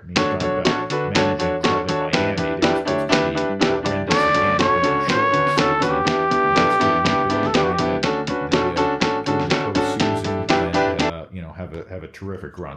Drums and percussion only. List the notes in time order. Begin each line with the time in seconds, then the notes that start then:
0.16 kick, snare, closed hi-hat
0.40 kick, closed hi-hat
0.65 snare, closed hi-hat
0.90 closed hi-hat
1.15 snare, closed hi-hat
1.40 closed hi-hat
1.64 snare, closed hi-hat
1.89 kick, closed hi-hat
2.13 kick, snare, closed hi-hat
2.38 kick, closed hi-hat
2.62 snare, closed hi-hat
2.88 closed hi-hat
3.12 snare, closed hi-hat
3.37 closed hi-hat
3.61 snare, closed hi-hat
3.86 kick, closed hi-hat
4.10 kick, snare, closed hi-hat, crash
4.34 kick, closed hi-hat
4.59 snare, closed hi-hat
4.84 closed hi-hat
5.08 kick, snare, closed hi-hat
5.34 closed hi-hat
5.47 snare
5.58 snare, closed hi-hat
5.82 kick, closed hi-hat
6.07 kick, snare, closed hi-hat
6.31 kick, closed hi-hat
6.56 snare, closed hi-hat
6.81 closed hi-hat
7.05 kick, snare, closed hi-hat
7.30 closed hi-hat
7.43 snare
7.54 snare, closed hi-hat
7.79 kick, closed hi-hat
8.03 kick, snare, closed hi-hat
8.27 kick, closed hi-hat
8.52 snare, closed hi-hat
8.77 closed hi-hat
9.01 kick, snare, closed hi-hat
9.26 closed hi-hat
9.40 snare
9.50 snare, closed hi-hat
9.75 kick, closed hi-hat
10.00 kick, snare, closed hi-hat
10.24 kick, closed hi-hat
10.49 snare, closed hi-hat
10.74 closed hi-hat
10.99 kick, snare, closed hi-hat